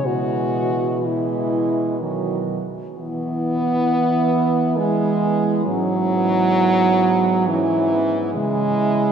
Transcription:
0.04 2.59 B2 medium
0.04 1.02 E3 medium
0.04 1.02 G#3 medium
0.04 1.06 F#4 loud
1.03 2.01 E3 medium
1.03 1.99 G#3 medium
1.03 2.02 E4 medium
2.00 2.63 D#3 medium
2.00 2.62 F#3 medium
2.96 5.63 E3 medium
2.96 4.78 B3 loud
2.96 4.75 E4 medium
3.88 4.80 E4 medium
4.77 5.64 G#3 loud
4.77 5.68 B3 medium
4.77 5.67 E4 medium
5.65 8.38 G#2 medium
5.65 7.48 F#3 loud
5.65 6.16 C#4 medium
5.69 7.45 E4 medium
6.15 7.49 B3 medium
7.47 8.34 E3 loud
7.47 7.93 C#4 medium
7.47 8.36 E4 medium
7.92 8.36 B3 medium
8.35 9.11 C#3 medium
8.35 9.11 G#3 loud
8.35 9.11 E4 medium
8.39 9.11 E4 medium

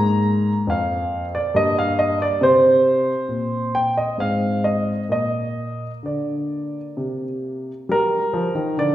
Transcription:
0.00 0.50 G#2 medium
0.00 1.50 A#3 soft
0.00 0.56 A#5 medium
0.67 1.36 F2 soft
0.67 1.24 F5 medium
1.35 1.55 D5 medium
1.54 2.23 G2 soft
1.54 2.36 A#3 soft
1.54 1.76 D#5 medium
1.79 1.98 F5 medium
1.99 2.19 D#5 medium
2.22 2.42 D5 medium
2.41 3.11 C3 medium
2.41 4.14 C4 soft
2.41 3.74 C5 medium
3.29 4.00 A#2 soft
3.75 3.96 G5 medium
3.97 4.18 D#5 medium
4.18 4.91 G#2 soft
4.18 5.05 C4 soft
4.18 4.64 F5 medium
4.64 5.03 D#5 medium
5.09 5.84 A#2 soft
5.09 7.85 A#3 soft
5.09 5.90 D#5 medium
6.03 6.78 D3 soft
6.03 7.24 D5 soft
6.97 7.71 C3 soft
7.89 8.21 G3 medium
7.89 8.79 A#4 medium
8.33 8.54 F3 medium
8.55 8.76 D#3 soft
8.77 8.95 D3 soft
8.77 8.95 D5 medium

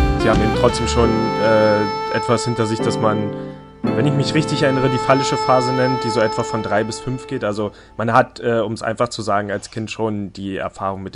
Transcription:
0.00 0.16 C2 medium
0.00 0.64 D3 medium
0.00 0.64 G3 medium
0.00 0.65 C4 medium
0.00 0.65 D4 medium
0.00 0.17 G4 loud
0.19 0.36 F4 loud
0.19 muted upright bass stroke soft
0.33 0.67 B1 loud
0.33 0.56 G4 loud
0.33 snare medium
0.33 hi-hat pedal soft
0.33 ride medium
0.55 0.71 B4 loud
0.68 1.02 D2 medium
0.68 3.51 A4 loud
0.68 ride medium
0.88 ride soft
1.03 1.94 D3 medium
1.03 1.94 G3 medium
1.03 1.95 C4 medium
1.03 1.95 G4 medium
2.79 3.47 D3 medium
2.79 3.47 G3 medium
2.79 3.47 C4 medium
2.79 3.47 G4 medium
3.84 8.13 A2 medium
3.84 8.14 D3 medium
3.84 8.14 G3 medium
3.84 8.15 C4 medium
3.84 7.45 A4 medium
3.88 8.15 E4 medium

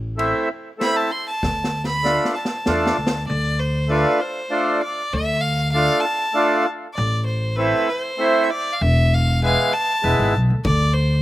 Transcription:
0.00 0.31 A1 loud
0.17 0.48 A3 medium
0.17 0.49 C4 medium
0.17 0.49 E4 medium
0.17 ride medium
0.78 1.10 A3 medium
0.78 1.11 C4 medium
0.78 1.11 E4 medium
0.78 0.98 B5 loud
0.78 snare medium
0.78 ride soft
0.96 1.13 A5 medium
1.11 1.27 C6 loud
1.27 1.85 A5 loud
1.43 2.17 D2 medium
1.43 kick medium
1.43 snare medium
1.64 snare medium
1.84 2.31 B5 loud
1.84 snare soft
2.03 2.35 A3 medium
2.03 2.35 D4 medium
2.03 2.35 F4 medium
2.03 snare medium
2.25 snare medium
2.35 3.23 A5 medium
2.45 snare medium
2.66 2.94 E2 medium
2.66 2.97 A3 medium
2.66 2.97 D4 medium
2.66 2.97 F4 medium
2.66 snare medium
2.86 snare medium
2.98 3.25 D2 medium
3.07 snare medium
3.28 4.03 D2 loud
3.28 3.61 D5 medium
3.59 3.92 C5 medium
3.88 4.20 A3 medium
3.88 4.20 D4 medium
3.88 4.21 F4 medium
3.88 4.22 B4 medium
4.21 4.82 C5 medium
4.50 4.81 A3 medium
4.50 4.82 D4 medium
4.50 4.82 F4 medium
4.83 5.15 D5 medium
5.13 5.87 D2 loud
5.13 5.42 E5 loud
5.41 5.71 F5 loud
5.72 6.05 A3 medium
5.72 6.05 D4 medium
5.72 6.05 F4 medium
5.72 6.02 F5 loud
6.00 6.64 A5 loud
6.33 6.65 A3 medium
6.33 6.66 D4 medium
6.33 6.66 F4 loud
6.94 7.71 A1 loud
6.94 7.24 D5 medium
7.26 7.58 C5 medium
7.56 7.88 A3 medium
7.56 7.89 C4 medium
7.56 7.90 E4 medium
7.56 7.91 B4 loud
7.89 8.45 C5 medium
8.18 8.49 A3 medium
8.18 8.50 C4 medium
8.18 8.51 E4 medium
8.43 8.52 E5 medium
8.50 8.74 D5 loud
8.73 8.83 F5 medium
8.81 9.55 E1 loud
8.81 9.15 E5 loud
9.14 9.43 F5 loud
9.42 9.74 E3 medium
9.42 9.73 G#3 medium
9.42 9.73 B3 medium
9.42 9.75 F5 loud
9.73 10.34 A5 loud
10.02 10.18 E1 medium
10.02 10.34 G#3 medium
10.02 10.34 B3 medium
10.02 10.34 E4 medium
10.19 10.33 G#1 medium
10.35 10.48 B1 medium
10.50 10.64 D2 medium
10.65 11.21 D2 loud
10.65 10.95 D5 medium
10.65 kick loud
10.65 ride soft
10.94 11.21 C5 medium

